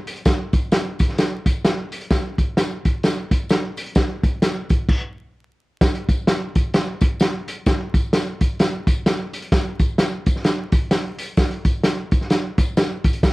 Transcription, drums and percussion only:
0.07 closed hi-hat, tambourine
0.16 closed hi-hat
0.25 kick, snare, closed hi-hat, tambourine
0.53 kick, closed hi-hat, tambourine
0.72 snare, closed hi-hat, tambourine
0.99 kick, closed hi-hat, tambourine
1.09 snare
1.18 snare, closed hi-hat, tambourine
1.46 kick, closed hi-hat, tambourine
1.65 snare, closed hi-hat, tambourine
1.92 closed hi-hat, tambourine
2.01 closed hi-hat
2.11 kick, snare, closed hi-hat, tambourine
2.38 kick, closed hi-hat, tambourine
2.57 snare, closed hi-hat, tambourine
2.85 kick, closed hi-hat, tambourine
3.03 snare, closed hi-hat, tambourine
3.31 kick, closed hi-hat, tambourine
3.49 snare, closed hi-hat, tambourine
3.77 closed hi-hat, tambourine
3.86 closed hi-hat
3.95 kick, snare, closed hi-hat, tambourine
4.23 kick, closed hi-hat, tambourine
4.42 snare, closed hi-hat, tambourine
4.69 kick, closed hi-hat, tambourine
4.89 kick, crash
5.81 kick, snare, closed hi-hat, tambourine
5.95 closed hi-hat
6.09 kick, closed hi-hat, tambourine
6.27 snare, closed hi-hat, tambourine
6.55 kick, closed hi-hat, tambourine
6.74 snare, closed hi-hat, tambourine
7.01 kick, closed hi-hat, tambourine
7.20 snare, closed hi-hat, tambourine
7.48 closed hi-hat, tambourine
7.66 kick, snare, closed hi-hat, tambourine
7.94 kick, closed hi-hat, tambourine
8.13 snare, closed hi-hat, tambourine
8.41 kick, closed hi-hat, tambourine
8.59 snare, closed hi-hat, tambourine
8.87 kick, closed hi-hat, tambourine
9.06 snare, closed hi-hat, tambourine
9.33 closed hi-hat, tambourine
9.42 closed hi-hat
9.52 kick, snare, closed hi-hat, tambourine
9.79 kick, closed hi-hat, tambourine
9.98 snare, closed hi-hat, tambourine
10.26 kick, closed hi-hat, tambourine
10.36 snare
10.44 snare, closed hi-hat, tambourine
10.72 kick, closed hi-hat, tambourine
10.91 snare, closed hi-hat, tambourine
11.19 closed hi-hat, tambourine
11.37 kick, snare, closed hi-hat, tambourine
11.51 closed hi-hat
11.65 kick, closed hi-hat, tambourine
11.83 snare, closed hi-hat, tambourine
12.11 kick, closed hi-hat, tambourine
12.21 snare
12.30 snare, closed hi-hat, tambourine
12.58 kick, closed hi-hat, tambourine
12.77 snare, closed hi-hat, tambourine
13.04 kick, closed hi-hat, tambourine
13.13 closed hi-hat
13.23 kick, snare, closed hi-hat, tambourine

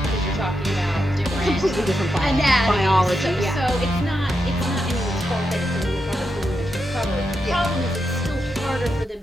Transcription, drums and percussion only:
0.04 kick, crash
0.65 crash
1.26 kick, snare, crash
1.72 snare
1.87 crash
2.17 kick
2.47 kick, crash
3.08 crash
3.68 kick, snare, crash
4.29 kick, crash
4.61 snare
4.76 snare
4.90 kick, crash
5.20 ride
5.51 ride
5.82 kick, ride
6.13 snare, ride
6.43 kick, ride
6.73 ride
7.03 kick, ride
7.33 kick, ride
7.64 ride
7.95 ride
8.25 kick, ride
8.56 snare, ride
8.86 kick, ride

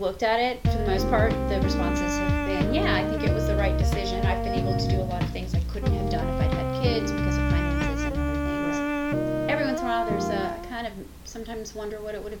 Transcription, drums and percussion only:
0.65 kick, closed hi-hat
0.86 closed hi-hat
0.97 closed hi-hat
1.18 kick, closed hi-hat
1.30 snare, closed hi-hat
1.52 closed hi-hat
1.62 kick, closed hi-hat
1.83 closed hi-hat
1.96 closed hi-hat
2.18 closed hi-hat
2.29 kick, closed hi-hat
2.50 closed hi-hat
2.61 snare, closed hi-hat
2.82 closed hi-hat
2.94 closed hi-hat
3.14 closed hi-hat
3.26 kick, closed hi-hat
3.47 closed hi-hat
3.59 closed hi-hat
3.80 kick, closed hi-hat
3.92 snare, closed hi-hat
4.13 closed hi-hat
4.23 kick, closed hi-hat
4.44 closed hi-hat
4.57 closed hi-hat
4.78 closed hi-hat
4.89 kick, closed hi-hat
5.11 closed hi-hat
5.21 snare, closed hi-hat
5.43 closed hi-hat
5.54 kick, closed hi-hat
5.74 closed hi-hat
5.86 kick, closed hi-hat
6.07 closed hi-hat
6.19 closed hi-hat
6.40 kick, closed hi-hat
6.52 snare, closed hi-hat
6.73 closed hi-hat
6.83 kick, closed hi-hat
7.05 closed hi-hat
7.18 closed hi-hat
7.39 closed hi-hat
7.50 kick, closed hi-hat
7.71 closed hi-hat
7.81 snare, closed hi-hat
8.03 closed hi-hat
8.15 closed hi-hat
8.34 closed hi-hat

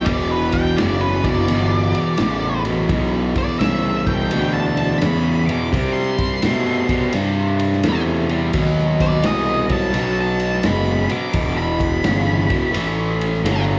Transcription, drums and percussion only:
0.06 kick, ride
0.52 kick, ride
0.78 snare, ride
1.24 kick, ride
1.48 ride
1.95 ride
2.17 snare, ride
2.65 ride
2.89 kick, ride
3.35 kick, ride
3.61 snare, ride
4.07 kick, ride
4.31 ride
4.77 ride
4.90 snare
5.01 snare, ride
5.49 ride
5.73 kick, ride
5.98 snare
6.18 kick, ride
6.42 snare, ride
6.89 kick, ride
7.12 ride
7.59 ride
7.72 snare
7.83 snare, ride
8.29 ride
8.53 kick, ride
8.78 snare
9.00 kick, ride
9.23 snare, ride
9.69 kick, ride
9.94 ride
10.40 ride
10.52 snare
10.63 snare, ride
11.09 ride
11.33 kick, ride
11.80 kick, ride
12.04 snare, ride
12.50 kick, ride
12.74 ride
13.21 ride
13.34 snare
13.46 snare, ride

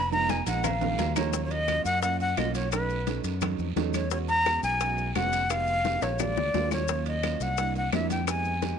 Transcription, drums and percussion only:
0.12 high conga, maracas
0.29 cowbell, high conga, low agogo, short guiro, maracas
0.46 cowbell, high conga, low agogo, short guiro, maracas
0.64 cowbell, high conga, low conga, high timbale, low agogo, long guiro, claves, maracas
0.81 high conga, low conga, high timbale, maracas
0.99 cowbell, high conga, low timbale, low agogo, short guiro, maracas
1.16 cowbell, high conga, low timbale, low agogo, short guiro, claves, maracas
1.33 high bongo, high conga, long guiro, maracas
1.51 high conga, high timbale, maracas
1.68 high bongo, high conga, high timbale, low timbale, short guiro, claves, maracas
1.86 high bongo, high conga, short guiro, maracas
2.03 high bongo, high conga, high timbale, long guiro, maracas
2.20 high bongo, high conga, maracas
2.37 high bongo, low bongo, high conga, high timbale, low timbale, short guiro, claves, maracas
2.55 high bongo, high timbale, short guiro, maracas
2.72 high bongo, high conga, high timbale, long guiro, claves, maracas
2.90 high conga, maracas
3.07 high bongo, high conga, high timbale, low timbale, short guiro, maracas
3.24 high bongo, high conga, high timbale, short guiro, maracas
3.41 high bongo, high conga, low conga, high timbale, long guiro, claves, maracas
3.59 high bongo, high conga, maracas
3.76 high bongo, low bongo, high conga, high timbale, low timbale, short guiro, maracas
3.94 high bongo, high conga, high timbale, short guiro, claves, maracas
4.11 high bongo, high conga, long guiro, maracas
4.29 high conga, high timbale, maracas
4.46 high bongo, high conga, high timbale, low timbale, short guiro, claves, maracas
4.63 high bongo, high conga, short guiro, maracas
4.80 high bongo, high conga, high timbale, long guiro, maracas
4.98 high bongo, high conga, maracas
5.15 high bongo, low bongo, high conga, high timbale, low timbale, short guiro, claves, maracas
5.33 high bongo, high timbale, short guiro, maracas
5.50 high bongo, high conga, high timbale, long guiro, claves, maracas
5.67 high conga, maracas
5.84 high bongo, high conga, high timbale, short guiro, maracas
6.02 high bongo, high conga, high timbale, short guiro, maracas
6.19 low bongo, high conga, low conga, low timbale, long guiro, claves, maracas
6.37 low bongo, high conga, low conga, maracas
6.54 low bongo, high conga, low timbale, short guiro, maracas
6.71 low bongo, high conga, low timbale, short guiro, claves, maracas
6.88 high bongo, long guiro, maracas
7.06 high conga, high timbale, maracas
7.23 high bongo, high conga, high timbale, low timbale, short guiro, claves, maracas
7.41 high bongo, high conga, short guiro, maracas
7.58 high bongo, high conga, high timbale, long guiro, maracas
7.76 high bongo, high conga, maracas
7.92 high bongo, low bongo, high conga, high timbale, low timbale, short guiro, claves, maracas
8.10 high bongo, high conga, high timbale, short guiro, maracas
8.27 high bongo, high timbale, long guiro, claves, maracas
8.45 high conga, maracas
8.62 high bongo, high conga, high timbale, low timbale, short guiro, maracas

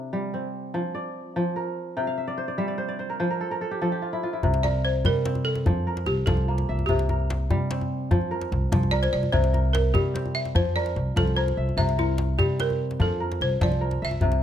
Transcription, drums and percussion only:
4.43 djembe bass
4.54 djembe slap
4.64 djembe tone
4.74 djembe slap
5.05 djembe tone, djembe bass
5.25 djembe slap
5.35 djembe tone
5.55 djembe slap
5.66 djembe slap, djembe tone, djembe bass
5.97 djembe slap
6.06 djembe tone
6.27 djembe slap, djembe bass
6.37 djembe slap, djembe tone
6.58 djembe slap
6.79 djembe tone
6.89 djembe bass
6.99 djembe slap
7.09 djembe tone
7.20 djembe slap
7.30 djembe slap
7.50 djembe tone, djembe bass
7.71 djembe slap
7.81 djembe tone
8.11 djembe slap, djembe tone, djembe bass
8.21 djembe slap
8.41 djembe slap
8.52 djembe tone
8.72 djembe slap, djembe bass
8.83 djembe slap, djembe tone
9.03 djembe slap
9.23 djembe tone
9.33 djembe bass
9.44 djembe slap
9.54 djembe tone
9.65 djembe slap
9.75 djembe slap
9.95 djembe tone, djembe bass
10.16 djembe slap
10.26 djembe tone
10.45 djembe slap
10.56 djembe slap, djembe tone, djembe bass
10.65 djembe slap
10.86 djembe slap
10.96 djembe tone
11.17 djembe slap, djembe bass
11.27 djembe slap, djembe tone
11.48 djembe slap
11.69 djembe tone
11.78 djembe bass
11.89 djembe slap
11.99 djembe slap, djembe tone
12.18 djembe slap
12.29 djembe slap
12.39 djembe tone, djembe bass
12.60 djembe slap
12.70 djembe slap, djembe tone
12.91 djembe slap
13.00 djembe tone, djembe bass
13.21 djembe slap
13.32 djembe slap
13.41 djembe slap, djembe tone
13.52 djembe slap
13.61 djembe slap, djembe bass
13.72 djembe slap, djembe tone
13.82 djembe slap
13.91 djembe slap
14.02 djembe slap
14.11 djembe tone
14.21 djembe bass
14.32 djembe slap

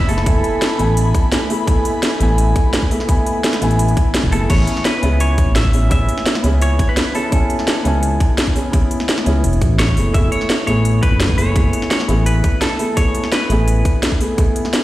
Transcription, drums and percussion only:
0.00 kick
0.09 open hi-hat
0.18 snare
0.26 kick, closed hi-hat
0.44 closed hi-hat
0.62 snare, closed hi-hat
0.79 closed hi-hat
0.97 closed hi-hat
1.15 kick, closed hi-hat
1.32 snare, closed hi-hat
1.50 open hi-hat
1.67 kick, closed hi-hat
1.85 closed hi-hat
2.03 snare, closed hi-hat
2.21 closed hi-hat
2.38 closed hi-hat
2.56 kick, closed hi-hat
2.73 snare, closed hi-hat
2.82 kick
2.91 open hi-hat
3.00 snare
3.09 kick, closed hi-hat
3.26 closed hi-hat
3.44 snare, closed hi-hat
3.53 snare, closed hi-hat
3.62 closed hi-hat
3.71 closed hi-hat
3.79 closed hi-hat
3.88 closed hi-hat
3.97 kick, closed hi-hat
4.14 snare, closed hi-hat
4.24 kick
4.32 open hi-hat
4.50 kick, closed hi-hat, crash
4.67 closed hi-hat
4.76 snare
4.85 snare, closed hi-hat
5.03 closed hi-hat
5.20 closed hi-hat
5.38 kick, closed hi-hat
5.56 snare, closed hi-hat
5.65 kick
5.73 open hi-hat
5.91 kick, closed hi-hat
6.09 closed hi-hat
6.18 snare
6.26 snare, closed hi-hat
6.35 snare
6.44 closed hi-hat
6.62 closed hi-hat
6.79 kick, closed hi-hat
6.97 snare, closed hi-hat
7.15 open hi-hat
7.32 kick, closed hi-hat
7.50 closed hi-hat
7.59 snare
7.68 snare, closed hi-hat
7.85 closed hi-hat
8.03 closed hi-hat
8.20 kick, closed hi-hat
8.38 snare, closed hi-hat
8.47 kick
8.56 open hi-hat
8.73 kick, closed hi-hat
8.91 closed hi-hat
9.00 snare
9.09 snare, closed hi-hat
9.18 snare
9.26 closed hi-hat
9.44 closed hi-hat
9.53 closed hi-hat
9.62 kick, closed hi-hat
9.79 snare, closed hi-hat
9.88 kick
9.97 open hi-hat
10.14 kick, closed hi-hat
10.32 closed hi-hat
10.41 snare
10.50 snare, closed hi-hat
10.67 closed hi-hat
10.85 closed hi-hat
11.03 kick, closed hi-hat
11.20 snare, closed hi-hat
11.29 kick
11.38 open hi-hat
11.56 kick, closed hi-hat
11.73 closed hi-hat
11.82 snare
11.91 snare, closed hi-hat
12.00 snare
12.09 closed hi-hat
12.26 closed hi-hat
12.44 kick, closed hi-hat
12.62 snare, closed hi-hat
12.79 open hi-hat
12.97 kick, closed hi-hat
13.15 closed hi-hat
13.24 snare
13.32 snare, closed hi-hat
13.50 closed hi-hat
13.68 closed hi-hat
13.85 kick, closed hi-hat
14.03 snare, closed hi-hat
14.12 kick
14.21 open hi-hat
14.38 kick, closed hi-hat
14.56 closed hi-hat
14.65 snare
14.73 snare, closed hi-hat

